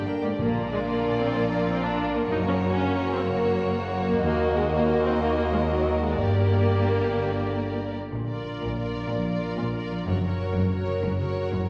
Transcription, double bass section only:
0, 0, Header, 1, 2, 480
1, 0, Start_track
1, 0, Tempo, 321371
1, 578, Time_signature, 12, 3, 24, 8
1, 8249, Tempo, 324500
1, 17374, End_track
2, 0, Start_track
2, 0, Title_t, "Double bass section"
2, 0, Program_c, 0, 48
2, 0, Note_on_c, 0, 31, 40
2, 465, Note_off_c, 0, 31, 0
2, 578, Note_on_c, 0, 34, 40
2, 3405, Note_off_c, 0, 34, 0
2, 3458, Note_on_c, 0, 30, 43
2, 6273, Note_off_c, 0, 30, 0
2, 6338, Note_on_c, 0, 39, 52
2, 9202, Note_on_c, 0, 31, 43
2, 9217, Note_off_c, 0, 39, 0
2, 11875, Note_off_c, 0, 31, 0
2, 12119, Note_on_c, 0, 34, 37
2, 12725, Note_off_c, 0, 34, 0
2, 12840, Note_on_c, 0, 34, 38
2, 13443, Note_off_c, 0, 34, 0
2, 13560, Note_on_c, 0, 34, 42
2, 14162, Note_off_c, 0, 34, 0
2, 14271, Note_on_c, 0, 34, 43
2, 14872, Note_off_c, 0, 34, 0
2, 14972, Note_on_c, 0, 30, 52
2, 15581, Note_off_c, 0, 30, 0
2, 15704, Note_on_c, 0, 30, 52
2, 16302, Note_off_c, 0, 30, 0
2, 16395, Note_on_c, 0, 30, 53
2, 17003, Note_off_c, 0, 30, 0
2, 17117, Note_on_c, 0, 30, 50
2, 17374, Note_off_c, 0, 30, 0
2, 17374, End_track
0, 0, End_of_file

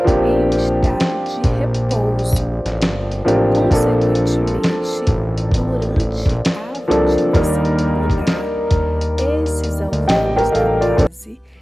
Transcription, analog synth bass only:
0, 0, Header, 1, 2, 480
1, 0, Start_track
1, 0, Key_signature, -2, "major"
1, 0, Tempo, 909091
1, 40, Time_signature, 4, 2, 24, 8
1, 5844, End_track
2, 0, Start_track
2, 0, Title_t, "Analog synth bass"
2, 0, Program_c, 0, 38
2, 42, Note_on_c, 0, 34, 94
2, 500, Note_off_c, 0, 34, 0
2, 764, Note_on_c, 0, 34, 86
2, 1375, Note_off_c, 0, 34, 0
2, 1401, Note_on_c, 0, 33, 94
2, 1486, Note_on_c, 0, 31, 96
2, 1494, Note_off_c, 0, 33, 0
2, 1704, Note_off_c, 0, 31, 0
2, 1726, Note_on_c, 0, 33, 84
2, 1944, Note_off_c, 0, 33, 0
2, 1963, Note_on_c, 0, 34, 110
2, 2420, Note_off_c, 0, 34, 0
2, 2683, Note_on_c, 0, 33, 88
2, 3294, Note_off_c, 0, 33, 0
2, 3307, Note_on_c, 0, 34, 81
2, 3389, Note_off_c, 0, 34, 0
2, 3646, Note_on_c, 0, 36, 89
2, 3785, Note_off_c, 0, 36, 0
2, 3881, Note_on_c, 0, 39, 108
2, 4339, Note_off_c, 0, 39, 0
2, 4602, Note_on_c, 0, 39, 75
2, 5214, Note_off_c, 0, 39, 0
2, 5239, Note_on_c, 0, 38, 90
2, 5315, Note_off_c, 0, 38, 0
2, 5325, Note_on_c, 0, 33, 97
2, 5543, Note_off_c, 0, 33, 0
2, 5567, Note_on_c, 0, 33, 86
2, 5784, Note_off_c, 0, 33, 0
2, 5803, Note_on_c, 0, 34, 107
2, 5844, Note_off_c, 0, 34, 0
2, 5844, End_track
0, 0, End_of_file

